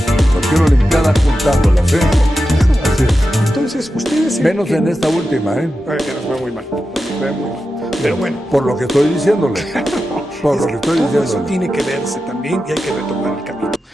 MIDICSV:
0, 0, Header, 1, 5, 480
1, 0, Start_track
1, 0, Key_signature, -2, "minor"
1, 0, Tempo, 483871
1, 1626, Time_signature, 4, 2, 24, 8
1, 13647, End_track
2, 0, Start_track
2, 0, Title_t, "String machine"
2, 0, Program_c, 0, 50
2, 0, Note_on_c, 0, 58, 77
2, 0, Note_on_c, 0, 65, 82
2, 0, Note_on_c, 0, 81, 92
2, 1369, Note_off_c, 0, 81, 0
2, 1370, Note_off_c, 0, 58, 0
2, 1370, Note_off_c, 0, 65, 0
2, 1385, Note_on_c, 0, 79, 91
2, 1387, Note_on_c, 0, 69, 76
2, 1387, Note_on_c, 0, 74, 79
2, 1388, Note_on_c, 0, 51, 86
2, 3524, Note_off_c, 0, 79, 0
2, 3525, Note_off_c, 0, 51, 0
2, 3525, Note_off_c, 0, 69, 0
2, 3525, Note_off_c, 0, 74, 0
2, 3546, Note_on_c, 0, 67, 77
2, 3547, Note_on_c, 0, 58, 77
2, 3547, Note_on_c, 0, 77, 72
2, 3547, Note_on_c, 0, 81, 86
2, 5210, Note_off_c, 0, 58, 0
2, 5226, Note_on_c, 0, 74, 75
2, 7364, Note_off_c, 0, 74, 0
2, 7388, Note_on_c, 0, 58, 75
2, 9050, Note_off_c, 0, 58, 0
2, 9065, Note_on_c, 0, 74, 71
2, 11186, Note_off_c, 0, 67, 0
2, 11204, Note_off_c, 0, 74, 0
2, 11226, Note_on_c, 0, 67, 81
2, 11227, Note_on_c, 0, 58, 69
2, 12867, Note_off_c, 0, 77, 0
2, 12890, Note_off_c, 0, 58, 0
2, 12901, Note_on_c, 0, 77, 77
2, 12902, Note_on_c, 0, 74, 76
2, 13647, Note_off_c, 0, 67, 0
2, 13647, Note_off_c, 0, 74, 0
2, 13647, Note_off_c, 0, 77, 0
2, 13647, Note_off_c, 0, 81, 0
2, 13647, End_track
3, 0, Start_track
3, 0, Title_t, "Analog polysynth"
3, 0, Program_c, 1, 90
3, 71, Note_on_c, 1, 55, 83
3, 73, Note_on_c, 1, 58, 77
3, 76, Note_on_c, 1, 65, 75
3, 79, Note_on_c, 1, 69, 90
3, 397, Note_off_c, 1, 55, 0
3, 399, Note_off_c, 1, 58, 0
3, 400, Note_off_c, 1, 65, 0
3, 401, Note_off_c, 1, 69, 0
3, 422, Note_on_c, 1, 55, 90
3, 425, Note_on_c, 1, 58, 80
3, 428, Note_on_c, 1, 65, 81
3, 430, Note_on_c, 1, 69, 98
3, 500, Note_off_c, 1, 55, 0
3, 501, Note_off_c, 1, 58, 0
3, 503, Note_off_c, 1, 65, 0
3, 504, Note_off_c, 1, 69, 0
3, 902, Note_on_c, 1, 55, 101
3, 905, Note_on_c, 1, 58, 96
3, 907, Note_on_c, 1, 65, 95
3, 910, Note_on_c, 1, 69, 113
3, 980, Note_off_c, 1, 55, 0
3, 981, Note_off_c, 1, 58, 0
3, 983, Note_off_c, 1, 65, 0
3, 984, Note_off_c, 1, 69, 0
3, 1271, Note_on_c, 1, 55, 86
3, 1273, Note_on_c, 1, 62, 79
3, 1276, Note_on_c, 1, 63, 75
3, 1279, Note_on_c, 1, 69, 94
3, 1597, Note_off_c, 1, 55, 0
3, 1599, Note_off_c, 1, 62, 0
3, 1600, Note_off_c, 1, 63, 0
3, 1601, Note_off_c, 1, 69, 0
3, 1621, Note_on_c, 1, 55, 77
3, 1624, Note_on_c, 1, 62, 69
3, 1626, Note_on_c, 1, 63, 72
3, 1628, Note_on_c, 1, 69, 84
3, 1699, Note_off_c, 1, 55, 0
3, 1701, Note_off_c, 1, 62, 0
3, 1702, Note_off_c, 1, 63, 0
3, 1703, Note_off_c, 1, 69, 0
3, 1991, Note_on_c, 1, 55, 82
3, 1992, Note_on_c, 1, 62, 78
3, 1996, Note_on_c, 1, 63, 80
3, 1998, Note_on_c, 1, 69, 92
3, 2317, Note_off_c, 1, 55, 0
3, 2318, Note_off_c, 1, 62, 0
3, 2320, Note_off_c, 1, 63, 0
3, 2321, Note_off_c, 1, 69, 0
3, 2341, Note_on_c, 1, 55, 84
3, 2344, Note_on_c, 1, 62, 80
3, 2346, Note_on_c, 1, 63, 78
3, 2349, Note_on_c, 1, 69, 98
3, 2419, Note_off_c, 1, 55, 0
3, 2421, Note_off_c, 1, 62, 0
3, 2422, Note_off_c, 1, 63, 0
3, 2423, Note_off_c, 1, 69, 0
3, 2821, Note_on_c, 1, 55, 106
3, 2824, Note_on_c, 1, 62, 94
3, 2826, Note_on_c, 1, 63, 93
3, 2828, Note_on_c, 1, 69, 112
3, 2899, Note_off_c, 1, 55, 0
3, 2901, Note_off_c, 1, 62, 0
3, 2902, Note_off_c, 1, 63, 0
3, 2903, Note_off_c, 1, 69, 0
3, 3190, Note_on_c, 1, 55, 84
3, 3193, Note_on_c, 1, 62, 76
3, 3196, Note_on_c, 1, 63, 77
3, 3199, Note_on_c, 1, 69, 93
3, 3517, Note_off_c, 1, 55, 0
3, 3519, Note_off_c, 1, 62, 0
3, 3520, Note_off_c, 1, 63, 0
3, 3521, Note_off_c, 1, 69, 0
3, 3541, Note_on_c, 1, 55, 69
3, 3544, Note_on_c, 1, 58, 69
3, 3547, Note_on_c, 1, 65, 69
3, 3549, Note_on_c, 1, 69, 80
3, 3620, Note_off_c, 1, 55, 0
3, 3621, Note_off_c, 1, 58, 0
3, 3622, Note_off_c, 1, 65, 0
3, 3623, Note_off_c, 1, 69, 0
3, 3912, Note_on_c, 1, 55, 80
3, 3915, Note_on_c, 1, 58, 73
3, 3917, Note_on_c, 1, 65, 72
3, 3920, Note_on_c, 1, 69, 83
3, 4238, Note_off_c, 1, 55, 0
3, 4239, Note_off_c, 1, 58, 0
3, 4241, Note_off_c, 1, 65, 0
3, 4242, Note_off_c, 1, 69, 0
3, 4261, Note_on_c, 1, 55, 86
3, 4263, Note_on_c, 1, 58, 76
3, 4266, Note_on_c, 1, 65, 78
3, 4269, Note_on_c, 1, 69, 95
3, 4339, Note_off_c, 1, 55, 0
3, 4340, Note_off_c, 1, 58, 0
3, 4342, Note_off_c, 1, 65, 0
3, 4343, Note_off_c, 1, 69, 0
3, 4742, Note_on_c, 1, 55, 95
3, 4745, Note_on_c, 1, 58, 89
3, 4747, Note_on_c, 1, 65, 90
3, 4750, Note_on_c, 1, 69, 107
3, 4820, Note_off_c, 1, 55, 0
3, 4821, Note_off_c, 1, 58, 0
3, 4822, Note_off_c, 1, 65, 0
3, 4824, Note_off_c, 1, 69, 0
3, 5110, Note_on_c, 1, 55, 81
3, 5111, Note_on_c, 1, 62, 73
3, 5113, Note_on_c, 1, 63, 76
3, 5116, Note_on_c, 1, 65, 72
3, 5118, Note_on_c, 1, 69, 90
3, 5437, Note_off_c, 1, 55, 0
3, 5438, Note_off_c, 1, 62, 0
3, 5439, Note_off_c, 1, 63, 0
3, 5440, Note_off_c, 1, 65, 0
3, 5441, Note_off_c, 1, 69, 0
3, 5461, Note_on_c, 1, 55, 73
3, 5463, Note_on_c, 1, 62, 67
3, 5466, Note_on_c, 1, 63, 64
3, 5467, Note_on_c, 1, 65, 62
3, 5470, Note_on_c, 1, 69, 82
3, 5539, Note_off_c, 1, 55, 0
3, 5540, Note_off_c, 1, 62, 0
3, 5542, Note_off_c, 1, 63, 0
3, 5542, Note_off_c, 1, 65, 0
3, 5544, Note_off_c, 1, 69, 0
3, 5830, Note_on_c, 1, 55, 79
3, 5832, Note_on_c, 1, 62, 71
3, 5834, Note_on_c, 1, 63, 75
3, 5836, Note_on_c, 1, 65, 72
3, 5838, Note_on_c, 1, 69, 86
3, 6157, Note_off_c, 1, 55, 0
3, 6158, Note_off_c, 1, 62, 0
3, 6159, Note_off_c, 1, 63, 0
3, 6160, Note_off_c, 1, 65, 0
3, 6161, Note_off_c, 1, 69, 0
3, 6182, Note_on_c, 1, 55, 83
3, 6184, Note_on_c, 1, 62, 77
3, 6186, Note_on_c, 1, 63, 77
3, 6188, Note_on_c, 1, 65, 76
3, 6190, Note_on_c, 1, 69, 94
3, 6260, Note_off_c, 1, 55, 0
3, 6261, Note_off_c, 1, 62, 0
3, 6262, Note_off_c, 1, 63, 0
3, 6263, Note_off_c, 1, 65, 0
3, 6264, Note_off_c, 1, 69, 0
3, 6663, Note_on_c, 1, 55, 95
3, 6664, Note_on_c, 1, 62, 90
3, 6666, Note_on_c, 1, 63, 91
3, 6668, Note_on_c, 1, 65, 89
3, 6670, Note_on_c, 1, 69, 110
3, 6740, Note_off_c, 1, 55, 0
3, 6741, Note_off_c, 1, 62, 0
3, 6742, Note_off_c, 1, 63, 0
3, 6743, Note_off_c, 1, 65, 0
3, 6744, Note_off_c, 1, 69, 0
3, 7030, Note_on_c, 1, 55, 79
3, 7031, Note_on_c, 1, 62, 72
3, 7034, Note_on_c, 1, 63, 78
3, 7035, Note_on_c, 1, 65, 73
3, 7038, Note_on_c, 1, 69, 94
3, 7357, Note_off_c, 1, 55, 0
3, 7358, Note_off_c, 1, 62, 0
3, 7359, Note_off_c, 1, 63, 0
3, 7360, Note_off_c, 1, 65, 0
3, 7361, Note_off_c, 1, 69, 0
3, 7381, Note_on_c, 1, 55, 74
3, 7384, Note_on_c, 1, 58, 66
3, 7387, Note_on_c, 1, 65, 64
3, 7390, Note_on_c, 1, 69, 82
3, 7459, Note_off_c, 1, 55, 0
3, 7461, Note_off_c, 1, 58, 0
3, 7462, Note_off_c, 1, 65, 0
3, 7464, Note_off_c, 1, 69, 0
3, 7752, Note_on_c, 1, 55, 80
3, 7754, Note_on_c, 1, 58, 75
3, 7756, Note_on_c, 1, 65, 71
3, 7760, Note_on_c, 1, 69, 91
3, 8078, Note_off_c, 1, 55, 0
3, 8079, Note_off_c, 1, 58, 0
3, 8080, Note_off_c, 1, 65, 0
3, 8082, Note_off_c, 1, 69, 0
3, 8102, Note_on_c, 1, 55, 82
3, 8105, Note_on_c, 1, 58, 80
3, 8108, Note_on_c, 1, 65, 80
3, 8110, Note_on_c, 1, 69, 88
3, 8180, Note_off_c, 1, 55, 0
3, 8181, Note_off_c, 1, 58, 0
3, 8183, Note_off_c, 1, 65, 0
3, 8184, Note_off_c, 1, 69, 0
3, 8583, Note_on_c, 1, 55, 97
3, 8587, Note_on_c, 1, 58, 91
3, 8589, Note_on_c, 1, 65, 91
3, 8591, Note_on_c, 1, 69, 104
3, 8660, Note_off_c, 1, 55, 0
3, 8662, Note_off_c, 1, 58, 0
3, 8663, Note_off_c, 1, 65, 0
3, 8664, Note_off_c, 1, 69, 0
3, 8952, Note_on_c, 1, 55, 85
3, 8954, Note_on_c, 1, 62, 73
3, 8956, Note_on_c, 1, 63, 77
3, 8958, Note_on_c, 1, 65, 75
3, 8960, Note_on_c, 1, 69, 88
3, 9278, Note_off_c, 1, 55, 0
3, 9279, Note_off_c, 1, 62, 0
3, 9280, Note_off_c, 1, 63, 0
3, 9281, Note_off_c, 1, 65, 0
3, 9282, Note_off_c, 1, 69, 0
3, 9303, Note_on_c, 1, 55, 73
3, 9305, Note_on_c, 1, 62, 65
3, 9306, Note_on_c, 1, 63, 68
3, 9308, Note_on_c, 1, 65, 68
3, 9311, Note_on_c, 1, 69, 81
3, 9381, Note_off_c, 1, 55, 0
3, 9381, Note_off_c, 1, 62, 0
3, 9382, Note_off_c, 1, 63, 0
3, 9383, Note_off_c, 1, 65, 0
3, 9384, Note_off_c, 1, 69, 0
3, 9671, Note_on_c, 1, 55, 77
3, 9673, Note_on_c, 1, 62, 73
3, 9675, Note_on_c, 1, 63, 69
3, 9676, Note_on_c, 1, 65, 74
3, 9678, Note_on_c, 1, 69, 89
3, 9997, Note_off_c, 1, 55, 0
3, 9998, Note_off_c, 1, 62, 0
3, 9999, Note_off_c, 1, 63, 0
3, 10000, Note_off_c, 1, 65, 0
3, 10001, Note_off_c, 1, 69, 0
3, 10022, Note_on_c, 1, 55, 84
3, 10024, Note_on_c, 1, 62, 78
3, 10026, Note_on_c, 1, 63, 76
3, 10028, Note_on_c, 1, 65, 76
3, 10030, Note_on_c, 1, 69, 96
3, 10100, Note_off_c, 1, 55, 0
3, 10101, Note_off_c, 1, 62, 0
3, 10102, Note_off_c, 1, 63, 0
3, 10103, Note_off_c, 1, 65, 0
3, 10104, Note_off_c, 1, 69, 0
3, 10503, Note_on_c, 1, 55, 98
3, 10505, Note_on_c, 1, 62, 91
3, 10507, Note_on_c, 1, 63, 89
3, 10509, Note_on_c, 1, 65, 91
3, 10511, Note_on_c, 1, 69, 107
3, 10580, Note_off_c, 1, 55, 0
3, 10581, Note_off_c, 1, 62, 0
3, 10582, Note_off_c, 1, 63, 0
3, 10583, Note_off_c, 1, 65, 0
3, 10584, Note_off_c, 1, 69, 0
3, 10869, Note_on_c, 1, 55, 84
3, 10872, Note_on_c, 1, 62, 71
3, 10874, Note_on_c, 1, 63, 75
3, 10876, Note_on_c, 1, 65, 76
3, 10878, Note_on_c, 1, 69, 87
3, 11197, Note_off_c, 1, 55, 0
3, 11198, Note_off_c, 1, 62, 0
3, 11199, Note_off_c, 1, 63, 0
3, 11200, Note_off_c, 1, 65, 0
3, 11201, Note_off_c, 1, 69, 0
3, 11222, Note_on_c, 1, 55, 74
3, 11225, Note_on_c, 1, 58, 68
3, 11227, Note_on_c, 1, 65, 67
3, 11230, Note_on_c, 1, 69, 82
3, 11300, Note_off_c, 1, 55, 0
3, 11301, Note_off_c, 1, 58, 0
3, 11302, Note_off_c, 1, 65, 0
3, 11304, Note_off_c, 1, 69, 0
3, 11591, Note_on_c, 1, 55, 76
3, 11593, Note_on_c, 1, 58, 70
3, 11595, Note_on_c, 1, 65, 73
3, 11598, Note_on_c, 1, 69, 84
3, 11917, Note_off_c, 1, 55, 0
3, 11918, Note_off_c, 1, 58, 0
3, 11919, Note_off_c, 1, 65, 0
3, 11921, Note_off_c, 1, 69, 0
3, 11940, Note_on_c, 1, 55, 87
3, 11942, Note_on_c, 1, 58, 78
3, 11945, Note_on_c, 1, 65, 74
3, 11948, Note_on_c, 1, 69, 97
3, 12019, Note_off_c, 1, 55, 0
3, 12020, Note_off_c, 1, 58, 0
3, 12021, Note_off_c, 1, 65, 0
3, 12023, Note_off_c, 1, 69, 0
3, 12419, Note_on_c, 1, 55, 100
3, 12422, Note_on_c, 1, 58, 92
3, 12424, Note_on_c, 1, 65, 89
3, 12427, Note_on_c, 1, 69, 105
3, 12498, Note_off_c, 1, 55, 0
3, 12500, Note_off_c, 1, 58, 0
3, 12501, Note_off_c, 1, 65, 0
3, 12502, Note_off_c, 1, 69, 0
3, 12790, Note_on_c, 1, 55, 78
3, 12793, Note_on_c, 1, 62, 73
3, 12795, Note_on_c, 1, 63, 76
3, 12796, Note_on_c, 1, 65, 72
3, 12798, Note_on_c, 1, 69, 92
3, 13117, Note_off_c, 1, 55, 0
3, 13118, Note_off_c, 1, 62, 0
3, 13119, Note_off_c, 1, 63, 0
3, 13120, Note_off_c, 1, 65, 0
3, 13121, Note_off_c, 1, 69, 0
3, 13140, Note_on_c, 1, 55, 74
3, 13143, Note_on_c, 1, 62, 69
3, 13144, Note_on_c, 1, 63, 66
3, 13146, Note_on_c, 1, 65, 67
3, 13148, Note_on_c, 1, 69, 83
3, 13219, Note_off_c, 1, 55, 0
3, 13220, Note_off_c, 1, 62, 0
3, 13221, Note_off_c, 1, 63, 0
3, 13222, Note_off_c, 1, 65, 0
3, 13223, Note_off_c, 1, 69, 0
3, 13509, Note_on_c, 1, 55, 79
3, 13511, Note_on_c, 1, 62, 71
3, 13513, Note_on_c, 1, 63, 72
3, 13516, Note_on_c, 1, 65, 69
3, 13517, Note_on_c, 1, 69, 85
3, 13647, Note_off_c, 1, 55, 0
3, 13647, Note_off_c, 1, 62, 0
3, 13647, Note_off_c, 1, 63, 0
3, 13647, Note_off_c, 1, 65, 0
3, 13647, Note_off_c, 1, 69, 0
3, 13647, End_track
4, 0, Start_track
4, 0, Title_t, "FM bass"
4, 0, Program_c, 2, 39
4, 76, Note_on_c, 2, 31, 98
4, 155, Note_off_c, 2, 31, 0
4, 426, Note_on_c, 2, 41, 45
4, 529, Note_off_c, 2, 41, 0
4, 553, Note_on_c, 2, 41, 96
4, 634, Note_off_c, 2, 41, 0
4, 794, Note_on_c, 2, 43, 97
4, 874, Note_off_c, 2, 43, 0
4, 905, Note_on_c, 2, 31, 84
4, 998, Note_off_c, 2, 31, 0
4, 1034, Note_on_c, 2, 43, 88
4, 1114, Note_off_c, 2, 43, 0
4, 1144, Note_on_c, 2, 41, 103
4, 1237, Note_off_c, 2, 41, 0
4, 1386, Note_on_c, 2, 29, 43
4, 1489, Note_off_c, 2, 29, 0
4, 1515, Note_on_c, 2, 29, 98
4, 1594, Note_off_c, 2, 29, 0
4, 1754, Note_on_c, 2, 41, 99
4, 1921, Note_off_c, 2, 41, 0
4, 1995, Note_on_c, 2, 29, 96
4, 2075, Note_off_c, 2, 29, 0
4, 2348, Note_on_c, 2, 39, 45
4, 2450, Note_off_c, 2, 39, 0
4, 2475, Note_on_c, 2, 39, 102
4, 2554, Note_off_c, 2, 39, 0
4, 2585, Note_on_c, 2, 41, 102
4, 2678, Note_off_c, 2, 41, 0
4, 2716, Note_on_c, 2, 29, 46
4, 2804, Note_off_c, 2, 29, 0
4, 2827, Note_on_c, 2, 29, 103
4, 2919, Note_off_c, 2, 29, 0
4, 2957, Note_on_c, 2, 36, 97
4, 3036, Note_off_c, 2, 36, 0
4, 3065, Note_on_c, 2, 41, 90
4, 3158, Note_off_c, 2, 41, 0
4, 3306, Note_on_c, 2, 45, 82
4, 3483, Note_off_c, 2, 45, 0
4, 13647, End_track
5, 0, Start_track
5, 0, Title_t, "Drums"
5, 77, Note_on_c, 9, 42, 55
5, 78, Note_on_c, 9, 82, 46
5, 176, Note_off_c, 9, 42, 0
5, 177, Note_off_c, 9, 82, 0
5, 185, Note_on_c, 9, 36, 100
5, 187, Note_on_c, 9, 38, 111
5, 187, Note_on_c, 9, 42, 81
5, 188, Note_on_c, 9, 82, 36
5, 285, Note_off_c, 9, 36, 0
5, 287, Note_off_c, 9, 38, 0
5, 287, Note_off_c, 9, 42, 0
5, 287, Note_off_c, 9, 82, 0
5, 316, Note_on_c, 9, 42, 38
5, 415, Note_off_c, 9, 42, 0
5, 428, Note_on_c, 9, 46, 98
5, 429, Note_on_c, 9, 82, 80
5, 527, Note_off_c, 9, 46, 0
5, 528, Note_off_c, 9, 82, 0
5, 557, Note_on_c, 9, 42, 54
5, 558, Note_on_c, 9, 82, 47
5, 656, Note_off_c, 9, 42, 0
5, 657, Note_off_c, 9, 82, 0
5, 665, Note_on_c, 9, 36, 112
5, 667, Note_on_c, 9, 42, 80
5, 668, Note_on_c, 9, 82, 35
5, 764, Note_off_c, 9, 36, 0
5, 767, Note_off_c, 9, 42, 0
5, 767, Note_off_c, 9, 82, 0
5, 907, Note_on_c, 9, 46, 95
5, 908, Note_on_c, 9, 82, 78
5, 1006, Note_off_c, 9, 46, 0
5, 1007, Note_off_c, 9, 82, 0
5, 1035, Note_on_c, 9, 42, 54
5, 1036, Note_on_c, 9, 82, 44
5, 1135, Note_off_c, 9, 42, 0
5, 1135, Note_off_c, 9, 82, 0
5, 1145, Note_on_c, 9, 36, 98
5, 1148, Note_on_c, 9, 38, 112
5, 1148, Note_on_c, 9, 42, 82
5, 1148, Note_on_c, 9, 82, 34
5, 1245, Note_off_c, 9, 36, 0
5, 1247, Note_off_c, 9, 38, 0
5, 1247, Note_off_c, 9, 42, 0
5, 1248, Note_off_c, 9, 82, 0
5, 1386, Note_on_c, 9, 46, 94
5, 1387, Note_on_c, 9, 82, 86
5, 1486, Note_off_c, 9, 46, 0
5, 1487, Note_off_c, 9, 82, 0
5, 1516, Note_on_c, 9, 42, 55
5, 1517, Note_on_c, 9, 82, 47
5, 1615, Note_off_c, 9, 42, 0
5, 1616, Note_off_c, 9, 82, 0
5, 1625, Note_on_c, 9, 36, 112
5, 1627, Note_on_c, 9, 42, 82
5, 1627, Note_on_c, 9, 82, 35
5, 1724, Note_off_c, 9, 36, 0
5, 1726, Note_off_c, 9, 42, 0
5, 1727, Note_off_c, 9, 82, 0
5, 1756, Note_on_c, 9, 42, 39
5, 1855, Note_off_c, 9, 42, 0
5, 1867, Note_on_c, 9, 46, 95
5, 1868, Note_on_c, 9, 82, 77
5, 1966, Note_off_c, 9, 46, 0
5, 1967, Note_off_c, 9, 82, 0
5, 1996, Note_on_c, 9, 42, 57
5, 1997, Note_on_c, 9, 82, 45
5, 2095, Note_off_c, 9, 42, 0
5, 2096, Note_off_c, 9, 82, 0
5, 2105, Note_on_c, 9, 36, 101
5, 2108, Note_on_c, 9, 38, 121
5, 2108, Note_on_c, 9, 42, 80
5, 2109, Note_on_c, 9, 82, 34
5, 2204, Note_off_c, 9, 36, 0
5, 2207, Note_off_c, 9, 38, 0
5, 2207, Note_off_c, 9, 42, 0
5, 2208, Note_off_c, 9, 82, 0
5, 2237, Note_on_c, 9, 42, 39
5, 2336, Note_off_c, 9, 42, 0
5, 2347, Note_on_c, 9, 46, 98
5, 2348, Note_on_c, 9, 82, 78
5, 2446, Note_off_c, 9, 46, 0
5, 2447, Note_off_c, 9, 82, 0
5, 2476, Note_on_c, 9, 42, 58
5, 2477, Note_on_c, 9, 82, 48
5, 2576, Note_off_c, 9, 42, 0
5, 2576, Note_off_c, 9, 82, 0
5, 2585, Note_on_c, 9, 36, 117
5, 2588, Note_on_c, 9, 42, 85
5, 2589, Note_on_c, 9, 82, 37
5, 2684, Note_off_c, 9, 36, 0
5, 2687, Note_off_c, 9, 42, 0
5, 2688, Note_off_c, 9, 82, 0
5, 2718, Note_on_c, 9, 42, 38
5, 2817, Note_off_c, 9, 42, 0
5, 2828, Note_on_c, 9, 46, 100
5, 2829, Note_on_c, 9, 82, 81
5, 2928, Note_off_c, 9, 46, 0
5, 2928, Note_off_c, 9, 82, 0
5, 2956, Note_on_c, 9, 42, 54
5, 2957, Note_on_c, 9, 82, 47
5, 3055, Note_off_c, 9, 42, 0
5, 3056, Note_off_c, 9, 82, 0
5, 3065, Note_on_c, 9, 36, 102
5, 3068, Note_on_c, 9, 38, 123
5, 3068, Note_on_c, 9, 42, 84
5, 3069, Note_on_c, 9, 82, 35
5, 3164, Note_off_c, 9, 36, 0
5, 3167, Note_off_c, 9, 38, 0
5, 3167, Note_off_c, 9, 42, 0
5, 3168, Note_off_c, 9, 82, 0
5, 3196, Note_on_c, 9, 42, 38
5, 3295, Note_off_c, 9, 42, 0
5, 3308, Note_on_c, 9, 46, 99
5, 3309, Note_on_c, 9, 82, 83
5, 3407, Note_off_c, 9, 46, 0
5, 3408, Note_off_c, 9, 82, 0
5, 3436, Note_on_c, 9, 42, 56
5, 3437, Note_on_c, 9, 82, 48
5, 3535, Note_off_c, 9, 42, 0
5, 3536, Note_off_c, 9, 82, 0
5, 4026, Note_on_c, 9, 38, 114
5, 4125, Note_off_c, 9, 38, 0
5, 4987, Note_on_c, 9, 38, 111
5, 5086, Note_off_c, 9, 38, 0
5, 5947, Note_on_c, 9, 38, 112
5, 6046, Note_off_c, 9, 38, 0
5, 6906, Note_on_c, 9, 38, 121
5, 7005, Note_off_c, 9, 38, 0
5, 7865, Note_on_c, 9, 38, 112
5, 7965, Note_off_c, 9, 38, 0
5, 8826, Note_on_c, 9, 38, 115
5, 8925, Note_off_c, 9, 38, 0
5, 9785, Note_on_c, 9, 38, 108
5, 9885, Note_off_c, 9, 38, 0
5, 10746, Note_on_c, 9, 38, 111
5, 10845, Note_off_c, 9, 38, 0
5, 11705, Note_on_c, 9, 38, 103
5, 11804, Note_off_c, 9, 38, 0
5, 12665, Note_on_c, 9, 38, 104
5, 12764, Note_off_c, 9, 38, 0
5, 13647, End_track
0, 0, End_of_file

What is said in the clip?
En cualquier olimpiada juntándolas, ¿eh? Claro, claro. Así es. Entonces, ustedes... Menos en esta última, ¿eh? ¿eh? Que nos fue muy mal, nos fue muy mal. Pero bueno. Por lo que estoy diciéndole. por lo que, estoy todo diciéndole. eso tiene que verse también y hay que retomar el camino.